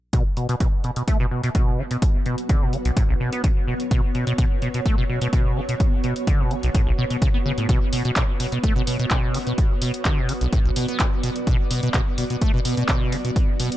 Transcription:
0.13 acid bass B2, ambient pad B3, kick, closed hi-hat
0.32 ambient pad F#4
0.37 acid bass B2, closed hi-hat
0.49 acid bass B2, closed hi-hat
0.60 acid bass B2, kick, closed hi-hat
0.84 acid bass B2, closed hi-hat
0.96 acid bass B2, closed hi-hat
1.08 acid bass A3, kick, closed hi-hat
1.20 acid bass B2
1.31 acid bass B2
1.44 acid bass B2, closed hi-hat
1.55 acid bass B2, kick, closed hi-hat
1.79 acid bass D3
1.88 acid bass B2, ambient pad C#5, closed hi-hat
2.02 kick, closed hi-hat
2.26 acid bass B2, closed hi-hat
2.38 closed hi-hat
2.49 acid bass D3, kick, closed hi-hat
2.62 acid bass B2
2.73 acid bass D3, closed hi-hat
2.85 acid bass B1, closed hi-hat
2.97 acid bass A2, kick, closed hi-hat
3.09 acid bass B1
3.20 acid bass B2
3.33 acid bass B3, closed hi-hat
3.44 acid bass D3, kick, closed hi-hat
3.67 acid bass B2
3.80 closed hi-hat
3.91 acid bass B2, kick, closed hi-hat
4.15 acid bass B2, closed hi-hat
4.27 acid bass B2, closed hi-hat
4.38 acid bass B2, kick, closed hi-hat
4.62 acid bass B2, closed hi-hat
4.74 acid bass B2, closed hi-hat
4.86 acid bass A3, kick, closed hi-hat
4.98 acid bass B2
5.09 acid bass B2
5.22 acid bass B2, closed hi-hat
5.33 acid bass B2, kick, closed hi-hat
5.56 acid bass D3
5.69 acid bass B2, closed hi-hat
5.80 kick, closed hi-hat
6.04 acid bass B2, closed hi-hat
6.16 closed hi-hat
6.27 acid bass D3, kick, closed hi-hat
6.40 acid bass B2
6.51 acid bass D3, closed hi-hat
6.63 acid bass B1, closed hi-hat
6.75 acid bass A2, kick, closed hi-hat
6.87 acid bass B1
6.98 acid bass B2
7.10 acid bass B2, closed hi-hat
7.22 acid bass C#3, kick, closed hi-hat
7.34 acid bass B3
7.45 acid bass C#3
7.58 acid bass A2, closed hi-hat
7.69 acid bass B2, kick, closed hi-hat
7.93 acid bass B2, open hi-hat
8.05 acid bass B2, closed hi-hat
8.16 acid bass B2, kick, clap, closed hi-hat
8.40 acid bass B2, open hi-hat
8.52 acid bass B2, closed hi-hat
8.64 acid bass A3, kick, closed hi-hat
8.76 acid bass B2
8.87 acid bass B2, open hi-hat
8.99 acid bass B2, closed hi-hat
9.11 acid bass B2, kick, clap, closed hi-hat
9.34 acid bass D3, open hi-hat
9.44 acid bass B2, ambient pad D5, closed hi-hat
9.58 kick, closed hi-hat
9.82 acid bass B2, open hi-hat
9.94 closed hi-hat
10.05 acid bass D3, kick, clap, closed hi-hat
10.18 acid bass B2
10.29 acid bass D3, open hi-hat
10.41 acid bass B1, closed hi-hat
10.53 acid bass A2, kick, closed hi-hat
10.65 acid bass B1
10.76 acid bass B2, open hi-hat
10.88 acid bass B3, closed hi-hat
11.00 acid bass D3, kick, clap, closed hi-hat
11.23 acid bass B2, open hi-hat
11.36 closed hi-hat
11.47 acid bass B2, kick, closed hi-hat
11.71 acid bass B2, open hi-hat
11.83 acid bass B2, closed hi-hat
11.94 acid bass B2, kick, clap, closed hi-hat
12.18 acid bass B2, open hi-hat
12.30 acid bass B2, closed hi-hat
12.41 acid bass A3, kick, closed hi-hat
12.54 acid bass B2
12.65 acid bass B2, open hi-hat
12.77 acid bass B2, closed hi-hat
12.89 acid bass B2, kick, clap, closed hi-hat
13.12 acid bass D3, open hi-hat
13.25 acid bass B2, closed hi-hat
13.36 kick, closed hi-hat
13.60 acid bass B2, open hi-hat
13.72 closed hi-hat

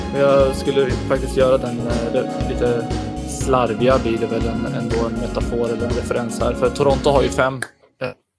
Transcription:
Already playing: tine electric piano D#3 F#3 G#3 C#4 F4, tonewheel organ D#3 F#3 C#4 G#4, string section F4 C#5 G#5
0.03 muted clean electric guitar stroke, closed hi-hat
0.15 muted clean electric guitar stroke, closed hi-hat
0.27 tine electric piano D#3 F#3 G#3 C#4 F4, clean electric guitar C#4 F#4 G#4, snare, closed hi-hat
0.40 muted clean electric guitar stroke, kick, closed hi-hat
0.53 fingered electric bass D#2, clean electric guitar C#4 F#4 G#4
0.65 fingered electric bass D#3, muted clean electric guitar stroke, closed hi-hat
0.78 closed hi-hat
0.89 fingered electric bass G#2, clean electric guitar C#4 F#4 G#4, kick, snare, tambourine
1.04 muted clean electric guitar stroke, closed hi-hat
1.15 fingered electric bass A#1, muted clean electric guitar stroke, open hi-hat
1.29 clean electric guitar C#4 F#4 G#4, closed hi-hat
1.39 fingered electric bass B1, tonewheel organ C#3 A3 B3 D#4, tine electric piano D#3 A3 B3 C#4 G#4, clean electric guitar A3 D#4 G#4, string section D#4 C#5 F#5, kick, closed hi-hat
1.54 muted clean electric guitar stroke, closed hi-hat
1.65 muted clean electric guitar stroke, closed hi-hat
1.78 fingered electric bass B2, tine electric piano D#3 A3 B3 C#4 G#4, clean electric guitar A3 D#4 G#4, closed hi-hat
1.90 fingered electric bass D#2, clean electric guitar A3 D#4 G#4, kick, snare, tambourine
2.05 muted clean electric guitar stroke
2.16 muted clean electric guitar stroke, closed hi-hat
2.27 tine electric piano D#3 A3 B3 C#4 G#4, clean electric guitar D#4 G#4, snare, closed hi-hat
2.31 clean electric guitar A3
2.41 muted clean electric guitar stroke, kick, closed hi-hat
2.54 fingered electric bass B1, clean electric guitar A3 D#4 G#4, closed hi-hat
2.65 fingered electric bass B2, muted clean electric guitar stroke, closed hi-hat
2.79 muted clean electric guitar stroke, closed hi-hat
2.90 fingered electric bass G#2, clean electric guitar A3 D#4 G#4, kick, snare, tambourine
3.04 muted clean electric guitar stroke, closed hi-hat
3.16 fingered electric bass C2, muted clean electric guitar stroke, open hi-hat
3.29 clean electric guitar A3 D#4 G#4, closed hi-hat
3.40 fingered electric bass C#2, tine electric piano F3 G#3 B3 C#4 G#4, tonewheel organ F3 F5, clean electric guitar B3 F4 G#4, string section C#4 B4 F5, kick, closed hi-hat
3.54 muted clean electric guitar stroke
3.66 muted clean electric guitar stroke, closed hi-hat
3.78 fingered electric bass C#3, tine electric piano F3 G#3 B3 C#4 G#4, clean electric guitar B3 F4 G#4, closed hi-hat
3.90 fingered electric bass D#2, clean electric guitar B3 F4 G#4, kick, snare, tambourine
4.04 muted clean electric guitar stroke, closed hi-hat
4.16 muted clean electric guitar stroke, closed hi-hat
4.28 tine electric piano F3 G#3 B3 C#4 G#4, clean electric guitar B3 F4 G#4, closed hi-hat
4.41 muted clean electric guitar stroke, kick, closed hi-hat
4.54 fingered electric bass C#2, clean electric guitar B3 F4 G#4, closed hi-hat
4.66 fingered electric bass C#3, muted clean electric guitar stroke, closed hi-hat
4.80 muted clean electric guitar stroke, closed hi-hat
4.90 fingered electric bass C#2, clean electric guitar B3 F4 G#4, kick, snare, tambourine
5.04 muted clean electric guitar stroke, closed hi-hat
5.15 fingered electric bass F#1, tonewheel organ F#3 A#3, tine electric piano G#3 A#3 C#4 F4 F#4, string section A#3 G#4 D#5, muted clean electric guitar stroke, open hi-hat
5.29 clean electric guitar A#3 F4 G#4, closed hi-hat
5.41 clean electric guitar A#3 F4 G#4, kick, closed hi-hat
5.55 muted clean electric guitar stroke
5.66 muted clean electric guitar stroke, closed hi-hat
5.78 fingered electric bass F#2, tine electric piano G#3 A#3 C#4 F4 F#4, clean electric guitar A#3 F4 G#4, closed hi-hat
5.90 fingered electric bass F2, clean electric guitar A#3 F4 G#4, kick, snare, tambourine
6.04 muted clean electric guitar stroke
6.16 muted clean electric guitar stroke, closed hi-hat
6.28 tine electric piano F3 G#3 A#3 C#4 F#4, clean electric guitar A#3 F4 G#4, closed hi-hat
6.40 fingered electric bass C#2, tine electric piano F3 G#3 B3 C#4 G4, tonewheel organ F3 B3, string section G#3 F4 C#5, muted clean electric guitar stroke, kick, closed hi-hat
6.47 tine electric piano G#4
6.54 clean electric guitar B3 F4 G#4, closed hi-hat
6.65 fingered electric bass C#2, closed hi-hat
6.79 fingered electric bass G#2, muted clean electric guitar stroke, closed hi-hat
6.90 fingered electric bass C#2, clean electric guitar B3 F4 G#4, kick, snare, tambourine
7.03 fingered electric bass B1, muted clean electric guitar stroke, closed hi-hat
7.14 fingered electric bass D#2, tonewheel organ D#3 F#3 G#3 C#4 F4, tine electric piano F#3 C#4 F4 G#4, string section A#3 G#4 C#5, clean electric guitar C#4 F#4 G#4, kick, crash, tambourine

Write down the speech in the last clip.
Jag skulle faktiskt göra den uh, lite slarviga blir det väl en, ändå en metafor eller en referens här. För Toronto har ju fem